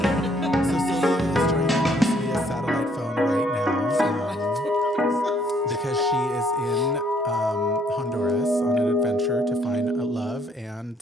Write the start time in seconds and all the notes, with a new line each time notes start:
Already playing: G#2 G#3 B3 D#4
0.04 F#3 C#4 F#4 G#4 A#4 F#5 A#5, kick
0.37 C#4
0.53 C#4 F#4 G#4 A#4, kick
0.70 F#4
1.03 C#4 F#4 G#4 A#4
1.20 kick
1.35 E3 B3 E4 G#4 B4 E5 B5, kick
1.69 E4, snare
1.85 kick, cross-stick
2.02 G#3, snare
2.35 B3 E4 G#4 B4, kick
2.68 C#4 D#4 F#4 B4 D#5 C#6
3.17 C#4 D#4 F#4 B4
3.66 C#4 D#4 F#4 B4
3.99 B3 D#4 G#4 B4 B5
4.98 B3 D#4 G#4 B4
5.31 F#5 A#5
6.63 E5 B5
7.95 B3 G#4 D#5